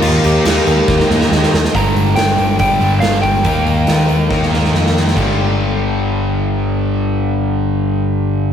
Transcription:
<<
  \new Staff \with { instrumentName = "Lead electric guitar" } { \time 4/4 \key g \minor \tempo 4 = 140 f'8 g'2 r4. | bes''4 g''4 g''4 f''8 g''8~ | g''2. r4 | r1 |
r1 | }
  \new Staff \with { instrumentName = "Tonewheel organ" } { \time 4/4 \key g \minor <g' ees'' bes''>1 | r1 | r1 | r1 |
r1 | }
  \new Staff \with { instrumentName = "Overdriven electric guitar" } { \clef bass \time 4/4 \key g \minor <ees bes ees'>4 <ees bes ees'>2~ <ees bes ees'>8 r8 | <g, d g>2 <g, d g>2 | <ees bes ees'>2 <ees bes ees'>2 | <g, d g>1~ |
<g, d g>1 | }
  \new Staff \with { instrumentName = "Overdriven electric guitar" } { \clef bass \time 4/4 \key g \minor <ees bes ees'>4 <ees bes ees'>4. <ees bes ees'>4 r8 | <g, d g>2~ <g, d g>8 <g, d g>8 <g, d g>4 | <ees bes ees'>2~ <ees bes ees'>8 <ees bes ees'>8 <ees bes ees'>4 | <g, d g>1~ |
<g, d g>1 | }
  \new Staff \with { instrumentName = "Picked electric bass" } { \clef bass \time 4/4 \key g \minor ees,8 ees,8 ees,8 ees,8 ees,8 ees,8 ees,8 ees,8 | g,,8 g,,8 g,,8 g,,8 g,,8 g,,8 g,,4 | ees,8 ees,8 ees,8 ees,8 ees,8 ees,8 f,4 | g,,1~ |
g,,1 | }
  \new DrumStaff \with { instrumentName = "Drums" } \drummode { \time 4/4 cymc8 cymc8 <cymc sn>8 cymc8 <bd sn>16 sn16 sn16 sn16 sn16 sn16 sn16 sn16 | <hho bd>8 hho8 <hho sn>8 hho8 <hho bd>8 hho8 <hho sn>8 <hho bd>8 | <hho bd>8 hho8 <hho sn>8 hho8 <bd sn>16 sn16 sn16 sn16 sn16 sn16 sn16 sn16 | <cymc bd>4 r4 r4 r4 |
r4 r4 r4 r4 | }
>>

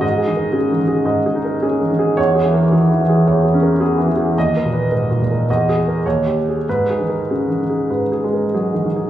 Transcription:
<<
  \new Staff \with { instrumentName = "Grand piano" } { \time 4/4 \key gis \minor \tempo 4 = 109 << { dis''8 r2. r8 | cis''8 r2. r8 | dis''8 r4. dis''8 r8 cis''8 r8 | b'8 r2. r8 | } \\ { \tuplet 3/2 { r8 gis'8 ais'8 gis'8 dis8 gis'8 dis''8 gis'8 ais'8 gis'8 dis8 gis'8 } | \tuplet 3/2 { r8 gis'8 ais'8 gis'8 e8 gis'8 cis''8 gis'8 ais'8 gis'8 e8 gis'8 } | \tuplet 3/2 { r8 ais'8 b'8 ais'8 ais,8 ais'8 r8 gis'8 ais'8 r8 g'8 gis'8 } | \tuplet 3/2 { r8 gis'8 ais'8 gis'8 dis8 gis'8 b'8 gis'8 ais'8 gis'8 dis8 gis'8 } | } >> }
  \new Staff \with { instrumentName = "Grand piano" } { \clef bass \time 4/4 \key gis \minor gis,8 dis8 cis8 dis8 gis,8 dis'8 cis'8 dis8 | e,8 e8 dis8 e8 e,8 cis'8 b8 e8 | dis,8 ais,8 gis,8 ais,8 e,4 dis,4 | gis,8 dis8 cis8 dis8 gis,8 gis8 fis8 dis8 | }
>>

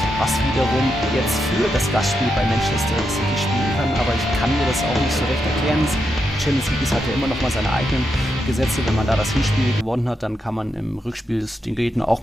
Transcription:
<<
  \new Staff \with { instrumentName = "Lead electric guitar" } { \time 4/4 \key d \minor \tempo 4 = 122 a''4 g''8 f''8 d''8 d''4 r8 | f''8 g''4 bes''8 c'''8 bes''8 g''8 f''8~ | f''2~ f''8 r4. | r1 |
r1 | }
  \new Staff \with { instrumentName = "Distorted electric guitar" } { \clef bass \time 4/4 \key d \minor <d, a, d>2.~ <d, a, d>8 <g, d g>8~ | <g, d g>2.~ <g, d g>8 r8 | <d, a, d>1 | <d, a, d>8 <g, d g>4 <d a d'>8 <c g c'>4 <d, a, d>8 <c g c'>8 |
<d, a, d>8 <c g c'>8 <d, a,>8 <d, a, d>8 <d, a,>8 <g, d g>8 <gis, dis gis>4 | }
  \new Staff \with { instrumentName = "Distorted electric guitar" } { \clef bass \time 4/4 \key d \minor <d, a, d>4. <d, a, d>2 <g, d g>8~ | <g, d g>4 <g, d g>2~ <g, d g>8 r8 | <d, a, d>4. <d, a, d>2~ <d, a, d>8 | <d, a, d>8 <g, d g>4 <d a d'>8 <c g c'>4 <d, a, d>8 <c g c'>8 |
<d, a, d>8 <c g c'>8 <d, a,>8 <d, a, d>8 <d, a,>8 <g, d g>8 <gis, dis gis>4 | }
  \new Staff \with { instrumentName = "Overdriven electric guitar" } { \clef bass \time 4/4 \key d \minor <d, a, d>8 <d, a, d>8 <d, a, d>8 <d, a, d>8 <d, a, d>8 <d, a, d>8 <d, a, d>8 <g, d g>8 | <g, d g>8 <g, d g>8 <g, d g>8 <g, d g>8 <g, d g>8 <g, d g>8 <g, d g>8 <g, d g>8 | <d, a, d>8 <d, a, d>8 <d, a, d>8 <d, a, d>8 <d, a, d>8 <d, a, d>8 <d, a, d>8 <d, a, d>8 | r1 |
r1 | }
  \new Staff \with { instrumentName = "Picked electric bass" } { \clef bass \time 4/4 \key d \minor d,,8 d,,8 d,,8 a,,8 d,,8 d,,8 a,,8 g,,8 | g,,8 g,,8 g,,8 d,8 g,,8 g,,8 g,,8 e,,8 | d,,8 d,,8 d,,8 a,,8 d,,8 d,,8 d,,8 d,,8 | d,,8 g,,4 d,8 c,4 d,,8 c,8 |
d,,8 c,8 d,,8 d,,8 d,,8 g,,8 gis,,4 | }
  \new DrumStaff \with { instrumentName = "Drums" } \drummode { \time 4/4 <hho bd>8. bd16 hho4 <hho sn>4 hho8 bd8 | cymc16 sn8 bd16 hho4 <hho sn>4 hho4 | <hho bd>16 sn8 bd16 hho4 <hho sn>4 sn16 tommh16 toml16 tomfh16 | <cymc bd>8 bd8 hho8 <bd sn>8 <hho sn>4 <hho bd>8 bd8 |
<hho bd>8 bd8 hho8 <bd sn>8 <hho sn>8 bd8 <hho bd>4 | }
>>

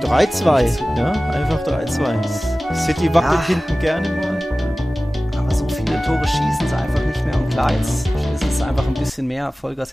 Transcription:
<<
  \new Staff \with { instrumentName = "Flute" } { \time 5/4 \key b \dorian \tempo 4 = 165 fis''8 gis''4. a''8 fis''4. cis''4 | d''8 e''4. fis''4 gis''4 e''8 d''8~ | d''1 r4 | r8 d''8 fis''4 a''4 d''2~ |
d''8 r1 r8 | }
  \new Staff \with { instrumentName = "Alto saxophone" } { \time 5/4 \key b \dorian fis'8 gis'4. a'8 fis'4. cis'4 | d'8 e'4. fis'4 gis'4 e'8 d'8~ | d'1 r4 | r1 r4 |
r1 r4 | }
  \new Staff \with { instrumentName = "Grand piano" } { \time 5/4 \key b \dorian d'8 e'8 d'4 fis'8 e'8 d'4 fis'8 d'8 | d'4 d'8 e'8 d'4 e'8 d'8 e'4 | d'8 e'8 d'4 fis'8 e'8 d'4 fis'8 d'8 | d'4 d'8 e'8 d'4 e'8 d'8 fis'4 |
d'8 e'8 d'4 fis'8 e'8 d'4 fis'8 d'8 | }
  \new Staff \with { instrumentName = "Analog synth bass" } { \clef bass \time 5/4 \key b \dorian d,8 r16 fis,8. a,,8 r16 d,8. d,8. a,,8 r16 b,,16 r16 | e,8 r16 gis,8. b,,8 r16 e,8. e,8. b,,8 r16 e,16 r16 | b,,8 r16 e,8. fis,8 r16 b,,8. b,,8 gis,,8 a,,8 b,,8 | b,,8. a,,8. b,,8 r16 d,8. b,,8. b,,8. b,,8 |
b,,8. a,,8. b,,8 r16 d,8. b,,8. b,,8. b,,8 | }
  \new DrumStaff \with { instrumentName = "Drums" } \drummode { \time 5/4 hh8 hh8 hh8 hh8 hh8 hh8 hh8 hh8 hh8 hh8 | hh8 hh8 hh8 hh8 hh8 hh8 hh8 hh8 hh8 hh8 | hh8 hh8 hh8 hh8 hh8 hh8 hh8 hh8 hh8 hh8 | <hh bd>8 hh8 <hh sn>8 hh8 <hh bd sn>8 hh8 <hh sn>8 hh8 <hh bd>8 hh8 |
<hh bd>8 <hh sn>8 <hh sn>8 hh8 <hh bd>8 <hh sn>8 <hh sn>8 hh8 <hh bd>8 hh8 | }
>>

